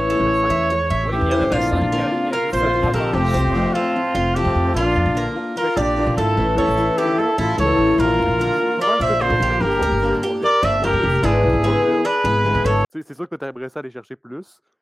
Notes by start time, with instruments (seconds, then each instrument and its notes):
Already playing: upright bass A1, steel-string acoustic guitar E3 A3 C#4 E4, trumpet C#5
0.10 cuban tres A4
0.20 upright bass A1
0.49 upright bass E2, cuban tres E5
0.70 cuban tres C#5, muted steel-string acoustic guitar stroke
0.90 upright bass A1, cuban tres E5
1.10 steel-string acoustic guitar E3 A3 C#4 E4, flute E4, trumpet G4
1.21 upright bass E2
1.31 steel-string acoustic guitar A3 C#4 E4, cuban tres C5
1.41 upright bass G1
1.51 upright bass A#1, steel-string acoustic guitar D3 A#3 C4 F4, flute D4, cuban tres F4, trumpet F4
1.72 upright bass F2, steel-string acoustic guitar A#3 C4 F4
1.81 upright bass A#1
1.92 steel-string acoustic guitar D3 A#3 C4 F4, cuban tres A#4
2.12 steel-string acoustic guitar A#3 C4 F4
2.32 flute F4, cuban tres F4, trumpet A#4, muted steel-string acoustic guitar stroke
2.53 upright bass A#1, steel-string acoustic guitar A#3 C4 F4, flute F4, trumpet C5, cuban tres C5
2.73 steel-string acoustic guitar D3 A#3 C4 F4
2.83 upright bass A#2
2.93 upright bass A#1, flute G4, cuban tres A4, trumpet A#4
3.13 upright bass F1, steel-string acoustic guitar C3 F3 A3 C4 F4, flute C4, trumpet G4
3.34 upright bass C2, steel-string acoustic guitar A3 C4 F4, cuban tres C5
3.45 upright bass F1
3.54 steel-string acoustic guitar C3 F3 A3 C4 F4
3.73 steel-string acoustic guitar A3 C4 F4, flute C4, trumpet F4, cuban tres A4
3.96 muted steel-string acoustic guitar stroke
4.15 upright bass F1, steel-string acoustic guitar A3 C4 F4, cuban tres F4
4.35 steel-string acoustic guitar C3 F3 A3 C4 F4, flute C4, trumpet G4, cuban tres A4
4.45 upright bass F2
4.55 upright bass F2
4.74 upright bass A#1, steel-string acoustic guitar D3 A#3 D4, flute D4, trumpet F4, cuban tres F4
4.78 steel-string acoustic guitar F4
4.95 upright bass F2, steel-string acoustic guitar A#3 D4 F4
5.05 upright bass A#1
5.15 steel-string acoustic guitar D3 A#3 D4 F4, cuban tres A#4
5.36 steel-string acoustic guitar A#3 D4 F4
5.56 cuban tres F4, flute F4, trumpet A#4, muted steel-string acoustic guitar stroke
5.76 upright bass A#1, steel-string acoustic guitar A#3 D4 F4, flute D4, trumpet G4, cuban tres D5
5.96 steel-string acoustic guitar D3 A#3 D4 F4
6.07 upright bass A#2
6.17 upright bass G#1, flute E4, trumpet A4, cuban tres A4
6.37 upright bass A1, steel-string acoustic guitar E3 A3 C#4 E4
6.57 upright bass E2, steel-string acoustic guitar A3 C#4 E4, flute E4, trumpet A4, cuban tres C#5
6.68 upright bass A1
6.76 steel-string acoustic guitar E3 A3 C#4 E4
6.98 steel-string acoustic guitar A3 C#4 E4, flute E4, trumpet G4, cuban tres A4
7.18 flute E4, trumpet A4, muted steel-string acoustic guitar stroke
7.38 upright bass A1, steel-string acoustic guitar A3 C#4 E4, cuban tres E4, flute F4, trumpet A4
7.57 upright bass C#2, steel-string acoustic guitar E3 A3 C#4 E4, cuban tres A4, flute A4, trumpet C#5
7.78 upright bass A1
7.98 upright bass A#1, steel-string acoustic guitar D3 A#3 D4 F4, cuban tres F4, flute F4, trumpet A#4
8.19 upright bass F2, steel-string acoustic guitar A#3 D4 F4
8.28 upright bass A#1
8.38 steel-string acoustic guitar D3 A#3 D4 F4, cuban tres A#4
8.60 steel-string acoustic guitar A#3 D4 F4
8.80 cuban tres F4, flute A#4, trumpet D5, muted steel-string acoustic guitar stroke
8.99 upright bass A#1, steel-string acoustic guitar A#3 D4 F4, flute C5, cuban tres D5, trumpet E5
9.20 steel-string acoustic guitar D3 A#3 D4 F4, flute F4, trumpet C5
9.30 upright bass A#2
9.40 upright bass A#1, cuban tres G4
9.61 upright bass G1, steel-string acoustic guitar D3 G3 A#3 D4 G4, flute G4, trumpet A#4
9.82 upright bass D2, steel-string acoustic guitar A#3 D4 G4, cuban tres A#4
9.91 upright bass G1
10.02 steel-string acoustic guitar D3 G3 A#3 D4 G4
10.22 steel-string acoustic guitar A#3 D4 G4, cuban tres G4
10.42 flute A#4, trumpet D5, muted steel-string acoustic guitar stroke
10.62 upright bass G1, steel-string acoustic guitar A#3 D4 G4, cuban tres D4, flute C5, trumpet E5
10.82 steel-string acoustic guitar D3 G3 A#3 D4 G4, flute G4, cuban tres G4, trumpet A#4
10.93 upright bass G2
11.03 upright bass F1
11.23 upright bass G#1, steel-string acoustic guitar D3 G#3 B3 E4 G#4, cuban tres D4, flute E4, trumpet G#4
11.43 upright bass B1, steel-string acoustic guitar B3 E4 G#4
11.53 upright bass G#1
11.63 steel-string acoustic guitar D3 G#3 B3 E4 G#4, cuban tres G#4
11.84 steel-string acoustic guitar B3 E4 G#4
12.05 cuban tres D4, flute G#4, trumpet B4, muted steel-string acoustic guitar stroke
12.24 upright bass G#1, steel-string acoustic guitar B3 E4 G#4, cuban tres B4
12.44 steel-string acoustic guitar D3 G#3 B3 E4 G#4
12.55 upright bass G#2
12.64 upright bass G#1, flute A4, cuban tres A4, trumpet C#5